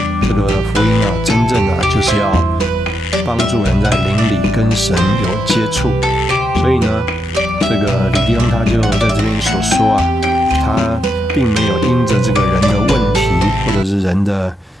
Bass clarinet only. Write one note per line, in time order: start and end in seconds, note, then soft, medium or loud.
0.00 0.72 G3 medium
0.78 1.26 E3 medium
1.30 1.78 C3 medium
1.82 2.06 C3 medium
2.09 2.57 G2 medium
3.13 3.25 F#3 medium
3.39 3.81 G3 medium
3.85 3.91 A3 medium
3.92 4.93 G3 medium
4.97 5.46 E3 medium
5.49 5.98 E3 medium
6.02 6.27 C3 medium
6.29 6.78 C3 medium
7.35 7.59 F#3 medium
7.61 8.10 G3 loud
8.15 8.79 G3 medium
8.83 8.91 A3 medium
8.93 9.01 G3 medium
9.02 9.10 F#3 medium
9.11 9.19 G3 medium
9.45 9.70 A3 medium
9.72 10.21 C4 medium
10.24 11.26 C4 medium
11.56 12.31 E3 medium
12.36 12.60 G3 medium
12.62 12.87 F#3 medium
12.88 13.13 D3 medium
13.15 13.83 C3 medium